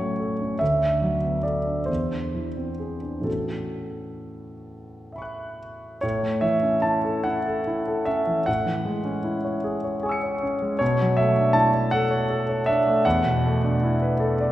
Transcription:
grand piano
Already playing: A2 F#3 C#4 C#5
0.00 A3
0.20 A4
0.41 C#4
0.59 D2 E5
0.81 D4
1.02 F#3
1.23 B3
1.43 A4 D5
1.66 D4
1.86 E2 C5
2.11 D4
2.35 E3
2.57 C4
2.80 G#4
3.02 D4
3.20 A2 E3 B3 C#4 F#4 A4
5.12 E5 B5
5.18 C#6 F#6
6.01 A2 C#5
6.23 A3
6.41 E3 E5
6.63 C#4
6.82 E4 A5
7.05 A4
7.24 E4 F#5
7.46 A4
7.67 E4
7.88 A4
8.05 C#4 E5
8.27 E3
8.46 A2 F#5
8.66 E3
8.85 G#3
9.05 C#4
9.24 E4
9.45 C#5
9.64 G#4
9.84 C#5
10.03 G#4 G#5 C#6
10.09 E6 C#7
10.23 C#5
10.43 C#4
10.62 G#3
10.79 B2 C#5
11.01 F#3
11.17 A3 E5
11.37 D4
11.53 E4 A5
11.74 C#5
11.91 A4 F#5
12.11 C#5
12.30 A4
12.49 C#5
12.66 D4 E5
12.87 A3
13.05 E2 F#5
13.25 B2
13.45 A3
13.63 D4
13.83 E4
14.02 B4
14.20 A4
14.41 D5

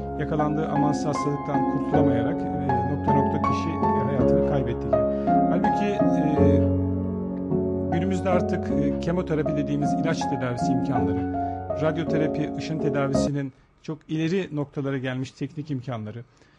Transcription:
felt piano
Already playing: C#2 G#4 C5 F5
0.39 F#5
0.76 C4 C#4 F4 G#5
1.15 C6
1.54 C4 C#4 F4 G#5
1.92 F#1 F#2 A4 C#5 F#5
2.69 G#5
3.06 G#3 A3 F#4 A5
3.44 C#6
3.80 G#3 A3 F#4 A5
4.19 C#2 F4 G#4 C#5
4.93 D#5
5.27 F3 C4 C#4 F5
5.64 G#5
5.99 F3 C4 C#4 D#5
6.36 F#1 F#2 G#4 A4 C#5
7.50 F#3 A3 F#4
7.92 F#5
8.32 G#3 A3 F#4 D#5
8.70 C#2 F4 C#5
9.46 D#5
9.82 F3 C4 C#4 F5
10.21 G#5
10.58 F3 C4 C#4 F5
10.95 F#2 A4 F#5
11.34 F5
11.70 D#5
12.07 A3 F#4 G#4 C#5
12.79 A3 F#4 G#4
13.14 C#2 C5 D#5

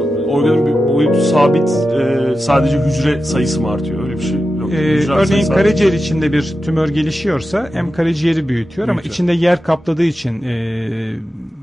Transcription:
grand piano
Already playing: G#2 A#3 B3 G#4 A#4 B4 C#5 D#5
0.42 A#2 F#4 A#4
0.74 G#4 B4
1.06 F#3 A#3 D#4 A#4 C#5
1.38 F#4 A#4
1.73 A#2 A#4 D5
2.48 D#2 A#4 D#5
3.28 F#3 A#3 D#4
4.22 F#3 A#3 D#4
5.11 D#2
5.19 A#2
5.27 F#3
5.31 A#3 D#5
5.42 D#4
5.49 A#4

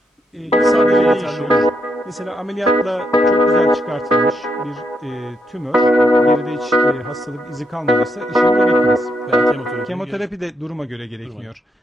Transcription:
tonewheel organ
0.52 B3 D#4 G#4 B4
1.50 B3 D#4 G#4 B4
2.66 B3 D#4 G#4 B4
3.13 B3 D#4 G#4 B4
4.11 B3 D#4 G#4 B4
5.74 B3 D#4 F#4 B4
6.72 B3 D#4 F#4 B4
7.88 B3 D#4 F#4 B4
8.35 B3 D#4 F#4 B4
9.33 B3 D#4 F#4 B4

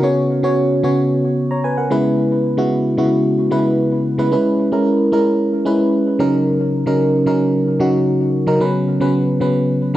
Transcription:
fm electric piano
0.03 C#3 B3 C#4 F#4 C#5
0.43 C#3 B3 C#4 F#4 C#5
0.83 C#3 B3 C#4 F#4 C#5
1.51 C#5 A#5
1.64 B4 G#5
1.77 A#4 F#5
1.90 C#3 G#3 B3 E4 B4
2.57 C#3 G#3 B3 E4 F#4
2.97 C#3 G#3 B3 E4 F#4
3.51 C#3 G#3 B3 E4 B4
4.18 C#3 G#3 B3 E4 B4
4.31 G#3 C#4 E4 B4
4.72 G#3 C#4 E4 A#4
5.12 G#3 C#4 E4 A#4
5.65 G#3 C#4 E4 B4
6.19 C#3 F#3 C#4 D#4 A#4
6.86 C#3 F#3 C#4 D#4 A#4
7.26 C#3 F#3 C#4 D#4 A#4
7.80 C#3 F#3 C#4 D#4 F#4
8.47 C#3 F#3 C#4 D#4 A#4
8.60 C#3 F#3 B3 C#4 B4
9.00 C#3 F#3 B3 C#4 B4
9.40 C#3 F#3 B3 C#4 B4

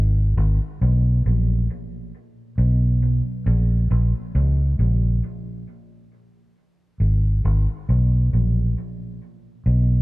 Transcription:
fingered electric bass
Already playing: G#1
0.37 G#1
0.81 B1
1.26 A#1
2.58 B1
3.46 A#1
3.91 A#1
4.35 C#2
4.79 A#1
7.00 G#1
7.45 G#1
7.89 B1
8.33 A#1
9.66 B1

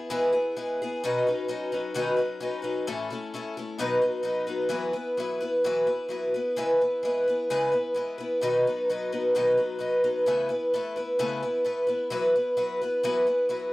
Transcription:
twelve-string acoustic guitar
Already playing: E4 G#4
0.10 E3 G#3 B3 E4 G#4
0.33 B3 E4 G#4
0.56 G#3 B3 E4 G#4
0.82 B3 E4 G#4
1.04 B2 D#3 F#3 C#4 D#4 B4
1.27 F#3 C#4 D#4 B4
1.48 F#3 C#4 D#4 B4
1.72 F#3 C#4 D#4 B4
1.94 B2 D#3 F#3 C#4 D#4 B4
2.17 F#3 C#4 D#4 B4
2.40 F#3 C#4 D#4 B4
2.62 F#3 C#4 D#4 B4
2.87 A2 E3 A3 C#4 E4 A4
3.10 A3 C#4 E4 A4
3.34 A3 C#4 E4 A4
3.57 A3 C#4 E4 A4
3.78 B2 D#3 F#3 B3 D#4 B4
4.02 F#3 B3 D#4 B4
4.23 F#3 B3 D#4 B4
4.47 F#3 B3 D#4 B4
4.69 E3 F#3 B3 E4 B4
4.93 B3 E4 B4
5.17 F#3 B3 E4 B4
5.41 B3 E4 B4
5.64 E3 F#3 B3 E4 B4
5.87 B3 E4 B4
6.09 F#3 B3 E4 B4
6.34 B3 E4 B4
6.56 C#3 G#3 B3 E4 B4
6.81 B3 E4 B4
7.03 G#3 B3 E4 B4
7.28 B3 E4 B4
7.50 C#3 G#3 B3 E4 B4
7.72 B3 E4 B4
7.94 G#3 B3 E4 B4
8.18 B3 E4 B4
8.41 B2 D#3 F#3 B3 D#4 B4
8.67 F#3 B3 D#4 B4
8.89 F#3 B3 D#4 B4
9.12 F#3 B3 D#4 B4
9.35 B2 D#3 F#3 B3 D#4 B4
9.57 F#3 B3 D#4 B4
9.79 F#3 B3 D#4 B4
10.04 F#3 B3 D#4 B4
10.26 C#3 A3 B3 E4 B4
10.49 B3 E4 B4
10.74 A3 B3 E4 B4
10.96 B3 E4 B4
11.19 C#3 A3 B3 E4 B4
11.43 B3 E4 B4
11.65 A3 B3 E4 B4
11.87 B3 E4 B4
12.10 E3 F#3 B3 E4 B4
12.36 B3 E4 B4
12.57 F#3 B3 E4 B4
12.82 B3 E4 B4
13.03 E3 F#3 B3 E4 B4
13.27 B3 E4 B4
13.49 F#3 B3 E4 B4

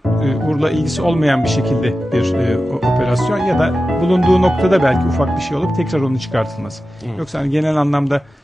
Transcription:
grand piano
0.05 A1 A2 A4 C#5 E5
0.40 A3 C#4 E4 F#5
0.61 G#4 B4 E5
0.74 E1 E2
0.97 D5
1.07 G#3 D4 F4
1.29 F5
1.43 A1 A2 A4 C#5 E5
1.64 E4 A4 C#5
1.77 A3 C#4 E4
2.01 B4
2.12 F#1 F#2 F#4 A#4 C#5
2.34 A#4 C#5 E5
2.47 A#3 C#4 F#4
2.82 B1 B2 D#5 F#5 A5
3.18 B3 D#4 F#4 D#5 F#5 B5
3.39 G#5
3.53 E1 E2 B4 D5 F#5
3.74 G#5
3.88 G#3 D4 E4 G#4 B4 E5
4.16 F#5
4.23 E1 E2 G#5
4.44 F#5
4.58 A3 C#4 E4 A4 C#5 E5
4.79 G#5
4.93 E1 E2 F#5
5.14 E5
5.27 B3 D4 E4 D5 E5 G#5
5.62 A2 E3 A5
6.31 C#5 E5
6.36 A5

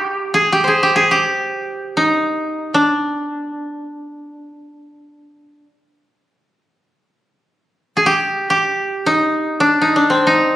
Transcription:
koto
Already playing: G4
0.34 G#4
0.53 G4
0.64 G#4 C5
0.83 G4
0.96 G#4
1.11 G4
1.97 D#4
2.74 D4
7.97 G#4
8.06 G4
8.50 G4
9.06 D#4
9.60 D4
9.82 D#4
9.96 D4
10.10 C4
10.27 D#4

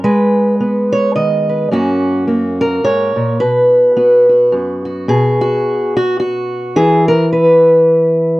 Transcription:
steel-string acoustic guitar
0.04 G#3 B4
0.60 B3
0.92 C#5
1.16 D#3 D#5
1.49 B4
1.71 F#2 A#3 C#4 F#4
2.27 A#3 F#4
2.61 A#4
2.84 G#2 C#5
3.16 A#2
3.40 B2 B4
3.97 B3 F#4
4.29 F#4
4.52 F#2
4.85 F#4
5.08 B2 G#4
5.41 F#4
5.97 F#4
6.20 F#4
6.76 E3 E4 G#4
7.08 A#4
7.32 B4

